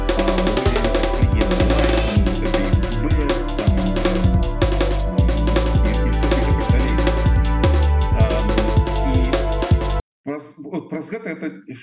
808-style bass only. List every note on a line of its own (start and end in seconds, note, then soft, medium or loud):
0.00 0.55 E1 loud
0.66 1.21 E1 loud
1.22 1.58 E1 loud
1.60 2.06 A1 medium
2.16 2.72 D1 loud
2.73 3.57 D1 medium
3.67 4.22 D1 loud
4.24 4.60 D1 loud
4.62 5.08 G1 loud
5.18 5.74 A1 loud
5.75 6.59 A1 loud
6.69 7.24 A1 loud
7.26 7.62 A1 loud
7.63 8.03 D2 medium
8.01 8.10 E1 medium
8.12 8.19 E1 medium
8.20 8.75 G1 loud
8.77 9.61 G1 loud
9.71 10.00 G1 loud